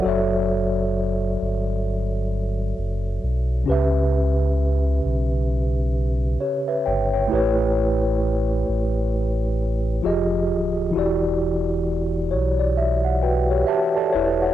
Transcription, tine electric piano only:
0.00 3.62 F#3 medium
0.00 3.63 F#4 medium
0.00 0.30 D5 medium
0.04 3.64 A4 medium
0.04 3.65 C#5 medium
0.04 3.66 E5 medium
3.64 7.26 C#3 medium
3.64 7.26 C#4 medium
3.64 6.36 G4 medium
3.69 6.37 B4 medium
3.69 6.38 E5 medium
6.40 6.67 G4 soft
6.40 6.67 C#5 medium
6.68 6.85 B4 medium
6.68 6.85 E5 medium
6.86 7.12 C#5 medium
6.86 7.12 G5 medium
7.13 7.34 C#5 medium
7.13 7.57 G5 medium
7.27 9.98 A3 medium
7.27 9.99 E4 medium
7.27 10.00 G4 medium
7.33 10.01 B4 medium
7.33 10.02 C#5 medium
10.02 10.94 F3 medium
10.02 10.95 F4 medium
10.02 10.95 G4 medium
10.02 10.96 G#4 medium
10.02 10.96 D#5 medium
10.91 14.53 E3 medium
10.91 14.14 E4 medium
10.91 13.18 F#4 medium
10.97 13.19 G4 medium
10.97 12.58 D5 medium
12.31 12.57 C#5 medium
12.60 12.76 D5 medium
12.78 13.03 E5 medium
13.05 13.21 F#5 medium
13.23 13.49 F#4 medium
13.23 13.49 B4 medium
13.23 13.65 G5 medium
13.50 13.68 G4 medium
13.50 13.93 C#5 medium
13.67 14.11 G4 medium
13.67 14.13 E5 medium
13.67 13.94 A5 medium
13.96 14.13 A4 medium
13.96 14.13 D5 medium
13.96 14.54 A5 medium
14.12 14.54 E4 medium
14.12 14.40 B4 medium
14.12 14.41 C#5 medium
14.12 14.40 E5 medium
14.42 14.54 C#5 medium
14.42 14.54 F#5 medium

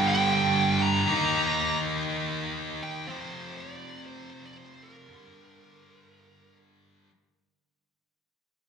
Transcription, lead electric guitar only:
0.08 0.85 G5 medium
0.82 1.79 A#5 loud
2.83 3.09 G5 loud
3.07 3.57 C5 loud
3.57 4.05 D5 loud
4.06 4.29 C5 loud
4.30 4.46 C5 loud
4.46 4.57 D5 medium
4.57 4.84 C5 medium
4.83 6.56 A#4 medium

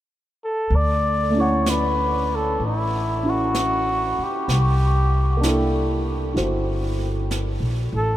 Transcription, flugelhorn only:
0.44 0.77 A4 medium
0.76 1.42 D5 medium
1.40 1.72 C#5 medium
1.70 2.37 B4 medium
2.35 2.63 A4 medium
2.65 3.31 E4 medium
3.30 4.25 F#4 medium
4.24 6.09 G4 medium
7.96 8.16 A4 medium

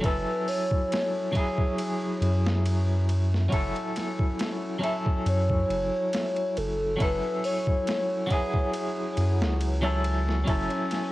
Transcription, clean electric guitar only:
0.01 1.28 F#3 medium
0.01 1.29 C#4 medium
0.01 1.30 E4 medium
0.06 1.31 A4 medium
1.33 3.46 F#3 medium
1.33 3.47 C#4 medium
1.33 3.48 E4 medium
1.37 3.49 G#4 loud
3.49 4.76 F#3 medium
3.49 4.77 C#4 medium
3.49 4.77 E4 medium
3.54 4.78 A4 loud
4.79 6.93 F#3 medium
4.79 6.94 C#4 medium
4.79 6.95 E4 medium
4.84 6.96 A4 loud
6.97 8.24 F#3 medium
6.97 8.25 C#4 medium
6.97 8.25 E4 medium
7.02 8.27 A4 medium
8.27 9.78 F#3 medium
8.27 9.79 C#4 medium
8.27 9.79 E4 medium
8.32 9.80 G#4 loud
9.82 10.42 F#3 medium
9.82 10.42 C#4 medium
9.82 10.42 E4 medium
9.82 10.43 A4 loud
10.44 11.12 F#3 medium
10.44 11.12 C#4 medium
10.44 11.12 E4 medium
10.50 11.12 A4 medium

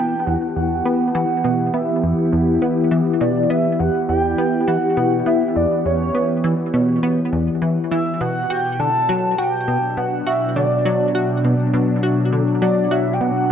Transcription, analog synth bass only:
0.00 0.14 B3 medium
0.27 0.37 E2 medium
0.56 0.82 E2 medium
0.85 1.11 B3 medium
1.15 1.25 E3 loud
1.44 1.70 B2 loud
1.74 1.91 B3 medium
2.03 2.13 E2 medium
2.33 2.58 E2 medium
2.62 2.87 B3 medium
2.91 3.01 E3 loud
3.21 3.46 B2 loud
3.50 3.67 B3 medium
3.80 3.90 E2 medium
4.09 4.35 E2 medium
4.38 4.64 B3 medium
4.68 4.78 E3 loud
4.97 5.23 B2 loud
5.26 5.43 B3 medium
5.56 5.66 E2 medium
5.85 6.11 E2 medium
6.15 6.40 B3 medium
6.44 6.54 E3 loud
6.74 6.99 B2 loud
7.03 7.20 B3 medium
7.32 7.49 E2 medium
7.62 7.79 E3 medium
7.91 8.17 E3 loud
8.21 8.46 B2 medium
8.50 8.76 F#4 medium
8.79 8.90 D3 medium
9.09 9.35 F#3 loud
9.38 9.55 F#4 medium
9.68 9.78 B2 medium
9.97 10.23 B2 medium
10.27 10.52 F#4 medium
10.56 10.66 D3 medium
10.85 11.11 F#3 loud
11.15 11.32 F#4 medium
11.44 11.54 B2 medium
11.74 11.99 B2 medium
12.03 12.29 F#4 medium
12.32 12.43 D3 medium
12.62 12.87 F#3 loud
12.91 13.08 F#4 medium
13.21 13.31 B2 medium

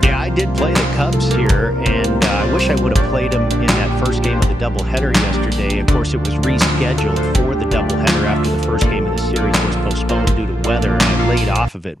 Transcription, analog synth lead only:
1.13 1.52 A4 medium
1.50 2.22 A#4 loud
2.23 2.92 C5 loud
2.96 3.65 D5 loud
3.69 4.20 G4 medium
4.20 4.38 F4 medium
6.98 7.36 A4 loud
7.35 8.09 G4 loud
8.08 8.46 F4 loud
8.45 9.91 A4 loud

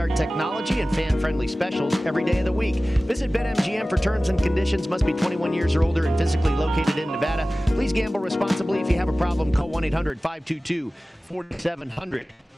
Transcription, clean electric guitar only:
0.10 0.27 A#3 medium
0.10 0.27 F#4 medium
0.30 0.50 B3 medium
0.30 0.50 G#4 medium
0.52 1.08 D#4 medium
0.52 1.08 B4 medium
6.05 6.25 G#3 medium
6.05 6.25 F4 medium
6.26 6.44 A#3 medium
6.26 6.44 F#4 medium
6.45 6.65 B3 medium
6.45 6.65 G#4 medium
6.67 6.85 C#4 medium
6.67 6.85 A#4 medium
6.86 7.07 D#4 medium
6.86 7.06 B4 medium
7.08 7.65 F4 medium
7.08 7.65 C#5 medium

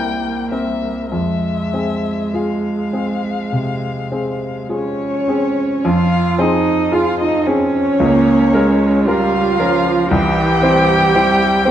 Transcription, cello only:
0.00 1.09 G3 medium
1.13 4.67 G#3 medium
4.73 5.88 C#4 medium
5.87 6.43 F4 loud
6.42 6.96 D#4 loud
6.94 7.22 F4 loud
7.20 7.48 D#4 loud
7.47 9.06 C#4 loud
9.07 10.13 F4 loud
10.11 11.70 G4 loud

